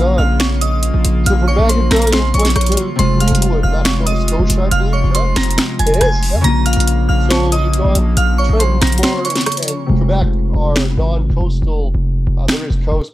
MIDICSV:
0, 0, Header, 1, 6, 480
1, 0, Start_track
1, 0, Key_signature, -4, "minor"
1, 0, Tempo, 431655
1, 1402, Time_signature, 4, 2, 24, 8
1, 14475, End_track
2, 0, Start_track
2, 0, Title_t, "Synth bell"
2, 0, Program_c, 0, 98
2, 0, Note_on_c, 0, 77, 76
2, 0, Note_on_c, 0, 89, 88
2, 173, Note_off_c, 0, 89, 0
2, 177, Note_off_c, 0, 77, 0
2, 200, Note_on_c, 0, 89, 83
2, 209, Note_on_c, 0, 77, 65
2, 385, Note_off_c, 0, 89, 0
2, 391, Note_off_c, 0, 77, 0
2, 445, Note_on_c, 0, 85, 82
2, 454, Note_on_c, 0, 73, 65
2, 629, Note_off_c, 0, 85, 0
2, 635, Note_off_c, 0, 73, 0
2, 682, Note_on_c, 0, 87, 81
2, 691, Note_on_c, 0, 75, 64
2, 1359, Note_off_c, 0, 87, 0
2, 1364, Note_off_c, 0, 75, 0
2, 1404, Note_on_c, 0, 89, 85
2, 1413, Note_on_c, 0, 77, 65
2, 1588, Note_off_c, 0, 89, 0
2, 1593, Note_off_c, 0, 77, 0
2, 1641, Note_on_c, 0, 85, 91
2, 1650, Note_on_c, 0, 73, 69
2, 1827, Note_off_c, 0, 85, 0
2, 1832, Note_off_c, 0, 73, 0
2, 1877, Note_on_c, 0, 84, 85
2, 1887, Note_on_c, 0, 72, 68
2, 2064, Note_off_c, 0, 84, 0
2, 2070, Note_off_c, 0, 72, 0
2, 2120, Note_on_c, 0, 82, 80
2, 2129, Note_on_c, 0, 94, 64
2, 2306, Note_off_c, 0, 82, 0
2, 2312, Note_off_c, 0, 94, 0
2, 2366, Note_on_c, 0, 84, 82
2, 2374, Note_on_c, 0, 72, 63
2, 2549, Note_off_c, 0, 84, 0
2, 2554, Note_off_c, 0, 72, 0
2, 2604, Note_on_c, 0, 85, 83
2, 2613, Note_on_c, 0, 73, 66
2, 2788, Note_off_c, 0, 85, 0
2, 2794, Note_off_c, 0, 73, 0
2, 2842, Note_on_c, 0, 85, 91
2, 2851, Note_on_c, 0, 73, 70
2, 3293, Note_off_c, 0, 85, 0
2, 3298, Note_off_c, 0, 73, 0
2, 3323, Note_on_c, 0, 84, 105
2, 3331, Note_on_c, 0, 72, 90
2, 3507, Note_off_c, 0, 84, 0
2, 3513, Note_off_c, 0, 72, 0
2, 3564, Note_on_c, 0, 89, 79
2, 3574, Note_on_c, 0, 77, 71
2, 4014, Note_off_c, 0, 89, 0
2, 4020, Note_off_c, 0, 77, 0
2, 4039, Note_on_c, 0, 89, 85
2, 4048, Note_on_c, 0, 77, 64
2, 4225, Note_off_c, 0, 89, 0
2, 4230, Note_off_c, 0, 77, 0
2, 4278, Note_on_c, 0, 85, 76
2, 4288, Note_on_c, 0, 73, 55
2, 4465, Note_off_c, 0, 85, 0
2, 4471, Note_off_c, 0, 73, 0
2, 4518, Note_on_c, 0, 87, 82
2, 4527, Note_on_c, 0, 75, 70
2, 5197, Note_off_c, 0, 87, 0
2, 5202, Note_off_c, 0, 75, 0
2, 5241, Note_on_c, 0, 89, 92
2, 5250, Note_on_c, 0, 77, 72
2, 5426, Note_off_c, 0, 89, 0
2, 5432, Note_off_c, 0, 77, 0
2, 5481, Note_on_c, 0, 85, 81
2, 5490, Note_on_c, 0, 73, 66
2, 5666, Note_off_c, 0, 85, 0
2, 5672, Note_off_c, 0, 73, 0
2, 5724, Note_on_c, 0, 84, 92
2, 5733, Note_on_c, 0, 72, 75
2, 5908, Note_off_c, 0, 84, 0
2, 5914, Note_off_c, 0, 72, 0
2, 5963, Note_on_c, 0, 82, 83
2, 5972, Note_on_c, 0, 94, 60
2, 6414, Note_off_c, 0, 82, 0
2, 6419, Note_off_c, 0, 94, 0
2, 6441, Note_on_c, 0, 80, 88
2, 6450, Note_on_c, 0, 92, 68
2, 6626, Note_off_c, 0, 80, 0
2, 6632, Note_off_c, 0, 92, 0
2, 6681, Note_on_c, 0, 80, 81
2, 6690, Note_on_c, 0, 92, 71
2, 7133, Note_off_c, 0, 80, 0
2, 7137, Note_off_c, 0, 92, 0
2, 7162, Note_on_c, 0, 82, 114
2, 7171, Note_on_c, 0, 94, 82
2, 7347, Note_off_c, 0, 82, 0
2, 7353, Note_off_c, 0, 94, 0
2, 7402, Note_on_c, 0, 89, 91
2, 7411, Note_on_c, 0, 77, 73
2, 7853, Note_off_c, 0, 89, 0
2, 7858, Note_off_c, 0, 77, 0
2, 7880, Note_on_c, 0, 89, 84
2, 7890, Note_on_c, 0, 77, 65
2, 8066, Note_off_c, 0, 89, 0
2, 8072, Note_off_c, 0, 77, 0
2, 8126, Note_on_c, 0, 85, 79
2, 8135, Note_on_c, 0, 73, 64
2, 8310, Note_off_c, 0, 85, 0
2, 8315, Note_off_c, 0, 73, 0
2, 8363, Note_on_c, 0, 87, 82
2, 8372, Note_on_c, 0, 75, 65
2, 9039, Note_off_c, 0, 87, 0
2, 9044, Note_off_c, 0, 75, 0
2, 9085, Note_on_c, 0, 89, 87
2, 9094, Note_on_c, 0, 77, 68
2, 9269, Note_off_c, 0, 89, 0
2, 9274, Note_off_c, 0, 77, 0
2, 9322, Note_on_c, 0, 85, 92
2, 9331, Note_on_c, 0, 73, 69
2, 9507, Note_off_c, 0, 85, 0
2, 9512, Note_off_c, 0, 73, 0
2, 9558, Note_on_c, 0, 84, 84
2, 9567, Note_on_c, 0, 72, 71
2, 9744, Note_off_c, 0, 84, 0
2, 9750, Note_off_c, 0, 72, 0
2, 9799, Note_on_c, 0, 82, 79
2, 9808, Note_on_c, 0, 94, 65
2, 9985, Note_off_c, 0, 82, 0
2, 9991, Note_off_c, 0, 94, 0
2, 10044, Note_on_c, 0, 84, 82
2, 10052, Note_on_c, 0, 72, 61
2, 10228, Note_off_c, 0, 84, 0
2, 10233, Note_off_c, 0, 72, 0
2, 10284, Note_on_c, 0, 85, 84
2, 10293, Note_on_c, 0, 73, 65
2, 10468, Note_off_c, 0, 85, 0
2, 10474, Note_off_c, 0, 73, 0
2, 10521, Note_on_c, 0, 85, 92
2, 10531, Note_on_c, 0, 73, 70
2, 10973, Note_off_c, 0, 85, 0
2, 10978, Note_off_c, 0, 73, 0
2, 14475, End_track
3, 0, Start_track
3, 0, Title_t, "Harp"
3, 0, Program_c, 1, 46
3, 0, Note_on_c, 1, 49, 70
3, 0, Note_on_c, 1, 58, 61
3, 0, Note_on_c, 1, 65, 74
3, 3279, Note_off_c, 1, 58, 0
3, 3287, Note_on_c, 1, 48, 64
3, 3296, Note_off_c, 1, 65, 0
3, 3323, Note_on_c, 1, 56, 61
3, 3358, Note_on_c, 1, 65, 76
3, 3378, Note_off_c, 1, 49, 0
3, 7128, Note_on_c, 1, 49, 68
3, 7136, Note_off_c, 1, 65, 0
3, 7164, Note_on_c, 1, 58, 60
3, 7200, Note_on_c, 1, 65, 78
3, 7218, Note_off_c, 1, 48, 0
3, 7218, Note_off_c, 1, 56, 0
3, 10959, Note_off_c, 1, 58, 0
3, 10967, Note_on_c, 1, 48, 62
3, 10977, Note_off_c, 1, 65, 0
3, 11002, Note_on_c, 1, 56, 59
3, 11038, Note_on_c, 1, 65, 75
3, 11058, Note_off_c, 1, 49, 0
3, 14475, Note_off_c, 1, 48, 0
3, 14475, Note_off_c, 1, 56, 0
3, 14475, Note_off_c, 1, 65, 0
3, 14475, End_track
4, 0, Start_track
4, 0, Title_t, "Analog synth pad"
4, 0, Program_c, 2, 89
4, 0, Note_on_c, 2, 49, 77
4, 0, Note_on_c, 2, 53, 80
4, 0, Note_on_c, 2, 58, 73
4, 0, Note_on_c, 2, 65, 86
4, 3284, Note_off_c, 2, 49, 0
4, 3284, Note_off_c, 2, 58, 0
4, 3324, Note_on_c, 2, 48, 78
4, 3324, Note_on_c, 2, 56, 73
4, 7118, Note_off_c, 2, 53, 0
4, 7125, Note_off_c, 2, 48, 0
4, 7125, Note_off_c, 2, 56, 0
4, 7163, Note_on_c, 2, 53, 73
4, 7164, Note_on_c, 2, 49, 80
4, 7164, Note_on_c, 2, 58, 72
4, 10958, Note_off_c, 2, 65, 0
4, 10964, Note_off_c, 2, 53, 0
4, 10965, Note_off_c, 2, 49, 0
4, 10965, Note_off_c, 2, 58, 0
4, 14475, End_track
5, 0, Start_track
5, 0, Title_t, "808-style bass"
5, 0, Program_c, 3, 38
5, 0, Note_on_c, 3, 34, 107
5, 188, Note_off_c, 3, 34, 0
5, 203, Note_on_c, 3, 34, 107
5, 1009, Note_off_c, 3, 34, 0
5, 1044, Note_on_c, 3, 34, 104
5, 1158, Note_off_c, 3, 34, 0
5, 1163, Note_on_c, 3, 34, 108
5, 1393, Note_off_c, 3, 34, 0
5, 1403, Note_on_c, 3, 34, 114
5, 1749, Note_off_c, 3, 34, 0
5, 1763, Note_on_c, 3, 34, 106
5, 2108, Note_off_c, 3, 34, 0
5, 2122, Note_on_c, 3, 34, 105
5, 2583, Note_off_c, 3, 34, 0
5, 2602, Note_on_c, 3, 34, 103
5, 2833, Note_off_c, 3, 34, 0
5, 2842, Note_on_c, 3, 34, 107
5, 3072, Note_off_c, 3, 34, 0
5, 3322, Note_on_c, 3, 29, 111
5, 3668, Note_off_c, 3, 29, 0
5, 3682, Note_on_c, 3, 29, 104
5, 4028, Note_off_c, 3, 29, 0
5, 4042, Note_on_c, 3, 29, 105
5, 4849, Note_off_c, 3, 29, 0
5, 4882, Note_on_c, 3, 29, 101
5, 4994, Note_off_c, 3, 29, 0
5, 5001, Note_on_c, 3, 29, 103
5, 5232, Note_off_c, 3, 29, 0
5, 5242, Note_on_c, 3, 29, 109
5, 5588, Note_off_c, 3, 29, 0
5, 5602, Note_on_c, 3, 29, 105
5, 5948, Note_off_c, 3, 29, 0
5, 5962, Note_on_c, 3, 29, 109
5, 6193, Note_off_c, 3, 29, 0
5, 6442, Note_on_c, 3, 29, 104
5, 6673, Note_off_c, 3, 29, 0
5, 6682, Note_on_c, 3, 29, 105
5, 7042, Note_on_c, 3, 41, 97
5, 7059, Note_off_c, 3, 29, 0
5, 7156, Note_off_c, 3, 41, 0
5, 7163, Note_on_c, 3, 34, 112
5, 7508, Note_off_c, 3, 34, 0
5, 7523, Note_on_c, 3, 34, 103
5, 7868, Note_off_c, 3, 34, 0
5, 7882, Note_on_c, 3, 34, 105
5, 8689, Note_off_c, 3, 34, 0
5, 8722, Note_on_c, 3, 34, 102
5, 8835, Note_off_c, 3, 34, 0
5, 8841, Note_on_c, 3, 34, 102
5, 9072, Note_off_c, 3, 34, 0
5, 9082, Note_on_c, 3, 34, 111
5, 9428, Note_off_c, 3, 34, 0
5, 9441, Note_on_c, 3, 34, 107
5, 9787, Note_off_c, 3, 34, 0
5, 9802, Note_on_c, 3, 34, 100
5, 10033, Note_off_c, 3, 34, 0
5, 11001, Note_on_c, 3, 29, 106
5, 11348, Note_off_c, 3, 29, 0
5, 11361, Note_on_c, 3, 29, 104
5, 11707, Note_off_c, 3, 29, 0
5, 11722, Note_on_c, 3, 29, 102
5, 12183, Note_off_c, 3, 29, 0
5, 12202, Note_on_c, 3, 32, 105
5, 12548, Note_off_c, 3, 32, 0
5, 12562, Note_on_c, 3, 29, 100
5, 12677, Note_off_c, 3, 29, 0
5, 12683, Note_on_c, 3, 29, 106
5, 12913, Note_off_c, 3, 29, 0
5, 12922, Note_on_c, 3, 29, 109
5, 13268, Note_off_c, 3, 29, 0
5, 13281, Note_on_c, 3, 29, 104
5, 13627, Note_off_c, 3, 29, 0
5, 13642, Note_on_c, 3, 29, 102
5, 13872, Note_off_c, 3, 29, 0
5, 14122, Note_on_c, 3, 29, 102
5, 14352, Note_off_c, 3, 29, 0
5, 14362, Note_on_c, 3, 29, 107
5, 14475, Note_off_c, 3, 29, 0
5, 14475, End_track
6, 0, Start_track
6, 0, Title_t, "Drums"
6, 442, Note_on_c, 9, 38, 117
6, 444, Note_on_c, 9, 42, 77
6, 452, Note_on_c, 9, 26, 94
6, 554, Note_off_c, 9, 38, 0
6, 555, Note_off_c, 9, 42, 0
6, 563, Note_off_c, 9, 26, 0
6, 683, Note_on_c, 9, 42, 73
6, 794, Note_off_c, 9, 42, 0
6, 920, Note_on_c, 9, 42, 69
6, 1031, Note_off_c, 9, 42, 0
6, 1163, Note_on_c, 9, 42, 87
6, 1274, Note_off_c, 9, 42, 0
6, 1404, Note_on_c, 9, 42, 73
6, 1515, Note_off_c, 9, 42, 0
6, 1884, Note_on_c, 9, 42, 76
6, 1995, Note_off_c, 9, 42, 0
6, 2123, Note_on_c, 9, 38, 92
6, 2123, Note_on_c, 9, 42, 58
6, 2133, Note_on_c, 9, 26, 72
6, 2183, Note_off_c, 9, 42, 0
6, 2183, Note_on_c, 9, 42, 61
6, 2234, Note_off_c, 9, 38, 0
6, 2243, Note_off_c, 9, 42, 0
6, 2243, Note_on_c, 9, 42, 61
6, 2244, Note_off_c, 9, 26, 0
6, 2304, Note_off_c, 9, 42, 0
6, 2304, Note_on_c, 9, 42, 62
6, 2363, Note_on_c, 9, 38, 123
6, 2365, Note_off_c, 9, 42, 0
6, 2365, Note_on_c, 9, 42, 80
6, 2372, Note_on_c, 9, 26, 94
6, 2474, Note_off_c, 9, 38, 0
6, 2476, Note_off_c, 9, 42, 0
6, 2484, Note_off_c, 9, 26, 0
6, 2603, Note_on_c, 9, 42, 57
6, 2663, Note_off_c, 9, 42, 0
6, 2663, Note_on_c, 9, 42, 57
6, 2722, Note_on_c, 9, 38, 71
6, 2723, Note_off_c, 9, 42, 0
6, 2723, Note_on_c, 9, 42, 59
6, 2783, Note_off_c, 9, 42, 0
6, 2783, Note_on_c, 9, 42, 57
6, 2833, Note_off_c, 9, 38, 0
6, 2843, Note_off_c, 9, 42, 0
6, 2843, Note_on_c, 9, 42, 57
6, 2844, Note_on_c, 9, 37, 90
6, 2903, Note_off_c, 9, 42, 0
6, 2903, Note_on_c, 9, 42, 60
6, 2955, Note_off_c, 9, 37, 0
6, 2963, Note_off_c, 9, 42, 0
6, 2963, Note_on_c, 9, 42, 60
6, 3023, Note_off_c, 9, 42, 0
6, 3023, Note_on_c, 9, 42, 59
6, 3083, Note_off_c, 9, 42, 0
6, 3083, Note_on_c, 9, 42, 95
6, 3194, Note_off_c, 9, 42, 0
6, 3324, Note_on_c, 9, 42, 72
6, 3435, Note_off_c, 9, 42, 0
6, 3563, Note_on_c, 9, 42, 63
6, 3643, Note_off_c, 9, 42, 0
6, 3643, Note_on_c, 9, 42, 61
6, 3723, Note_off_c, 9, 42, 0
6, 3723, Note_on_c, 9, 42, 59
6, 3804, Note_off_c, 9, 42, 0
6, 3804, Note_on_c, 9, 42, 77
6, 3915, Note_off_c, 9, 42, 0
6, 4282, Note_on_c, 9, 38, 116
6, 4283, Note_on_c, 9, 42, 77
6, 4291, Note_on_c, 9, 26, 98
6, 4393, Note_off_c, 9, 38, 0
6, 4394, Note_off_c, 9, 42, 0
6, 4402, Note_off_c, 9, 26, 0
6, 4522, Note_on_c, 9, 42, 74
6, 4633, Note_off_c, 9, 42, 0
6, 4760, Note_on_c, 9, 42, 71
6, 4871, Note_off_c, 9, 42, 0
6, 5002, Note_on_c, 9, 42, 87
6, 5113, Note_off_c, 9, 42, 0
6, 5242, Note_on_c, 9, 42, 71
6, 5354, Note_off_c, 9, 42, 0
6, 5723, Note_on_c, 9, 42, 77
6, 5835, Note_off_c, 9, 42, 0
6, 5962, Note_on_c, 9, 38, 92
6, 5962, Note_on_c, 9, 42, 58
6, 5972, Note_on_c, 9, 26, 76
6, 6042, Note_off_c, 9, 42, 0
6, 6042, Note_on_c, 9, 42, 60
6, 6074, Note_off_c, 9, 38, 0
6, 6083, Note_off_c, 9, 26, 0
6, 6122, Note_off_c, 9, 42, 0
6, 6122, Note_on_c, 9, 42, 61
6, 6202, Note_on_c, 9, 38, 117
6, 6204, Note_off_c, 9, 42, 0
6, 6204, Note_on_c, 9, 42, 77
6, 6212, Note_on_c, 9, 26, 95
6, 6313, Note_off_c, 9, 38, 0
6, 6315, Note_off_c, 9, 42, 0
6, 6323, Note_off_c, 9, 26, 0
6, 6442, Note_on_c, 9, 42, 70
6, 6523, Note_off_c, 9, 42, 0
6, 6523, Note_on_c, 9, 42, 58
6, 6602, Note_off_c, 9, 42, 0
6, 6602, Note_on_c, 9, 42, 40
6, 6682, Note_off_c, 9, 42, 0
6, 6682, Note_on_c, 9, 42, 68
6, 6684, Note_on_c, 9, 37, 90
6, 6793, Note_off_c, 9, 42, 0
6, 6795, Note_off_c, 9, 37, 0
6, 6923, Note_on_c, 9, 46, 66
6, 7034, Note_off_c, 9, 46, 0
6, 7164, Note_on_c, 9, 42, 72
6, 7275, Note_off_c, 9, 42, 0
6, 7403, Note_on_c, 9, 42, 62
6, 7483, Note_off_c, 9, 42, 0
6, 7483, Note_on_c, 9, 42, 62
6, 7564, Note_off_c, 9, 42, 0
6, 7564, Note_on_c, 9, 42, 61
6, 7645, Note_off_c, 9, 42, 0
6, 7645, Note_on_c, 9, 42, 79
6, 7756, Note_off_c, 9, 42, 0
6, 8123, Note_on_c, 9, 38, 119
6, 8125, Note_on_c, 9, 42, 79
6, 8132, Note_on_c, 9, 26, 95
6, 8234, Note_off_c, 9, 38, 0
6, 8236, Note_off_c, 9, 42, 0
6, 8244, Note_off_c, 9, 26, 0
6, 8363, Note_on_c, 9, 42, 76
6, 8474, Note_off_c, 9, 42, 0
6, 8601, Note_on_c, 9, 42, 70
6, 8712, Note_off_c, 9, 42, 0
6, 8843, Note_on_c, 9, 42, 88
6, 8954, Note_off_c, 9, 42, 0
6, 9083, Note_on_c, 9, 42, 70
6, 9194, Note_off_c, 9, 42, 0
6, 9564, Note_on_c, 9, 42, 76
6, 9675, Note_off_c, 9, 42, 0
6, 9803, Note_on_c, 9, 38, 91
6, 9803, Note_on_c, 9, 42, 62
6, 9813, Note_on_c, 9, 26, 75
6, 9864, Note_off_c, 9, 42, 0
6, 9864, Note_on_c, 9, 42, 58
6, 9915, Note_off_c, 9, 38, 0
6, 9923, Note_off_c, 9, 42, 0
6, 9923, Note_on_c, 9, 42, 59
6, 9924, Note_off_c, 9, 26, 0
6, 9983, Note_off_c, 9, 42, 0
6, 9983, Note_on_c, 9, 42, 61
6, 10042, Note_on_c, 9, 38, 119
6, 10044, Note_off_c, 9, 42, 0
6, 10044, Note_on_c, 9, 42, 77
6, 10052, Note_on_c, 9, 26, 96
6, 10154, Note_off_c, 9, 38, 0
6, 10155, Note_off_c, 9, 42, 0
6, 10163, Note_off_c, 9, 26, 0
6, 10284, Note_on_c, 9, 42, 59
6, 10343, Note_off_c, 9, 42, 0
6, 10343, Note_on_c, 9, 42, 57
6, 10402, Note_on_c, 9, 38, 72
6, 10403, Note_off_c, 9, 42, 0
6, 10403, Note_on_c, 9, 42, 58
6, 10463, Note_off_c, 9, 42, 0
6, 10463, Note_on_c, 9, 42, 57
6, 10514, Note_off_c, 9, 38, 0
6, 10523, Note_off_c, 9, 42, 0
6, 10523, Note_on_c, 9, 42, 58
6, 10524, Note_on_c, 9, 37, 86
6, 10583, Note_off_c, 9, 42, 0
6, 10583, Note_on_c, 9, 42, 58
6, 10635, Note_off_c, 9, 37, 0
6, 10644, Note_off_c, 9, 42, 0
6, 10644, Note_on_c, 9, 42, 59
6, 10704, Note_off_c, 9, 42, 0
6, 10704, Note_on_c, 9, 42, 59
6, 10763, Note_off_c, 9, 42, 0
6, 10763, Note_on_c, 9, 42, 95
6, 10875, Note_off_c, 9, 42, 0
6, 11963, Note_on_c, 9, 38, 115
6, 11972, Note_on_c, 9, 26, 93
6, 12074, Note_off_c, 9, 38, 0
6, 12083, Note_off_c, 9, 26, 0
6, 13882, Note_on_c, 9, 38, 114
6, 13892, Note_on_c, 9, 26, 90
6, 13993, Note_off_c, 9, 38, 0
6, 14003, Note_off_c, 9, 26, 0
6, 14475, End_track
0, 0, End_of_file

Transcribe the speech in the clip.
on. So from Bagotville, you went to Greenwood, and that's Nova Scotia, I believe, correct? It is, yep. So you've gone, Trenton's more and, and Quebec are non coastal. Uh, there is coast,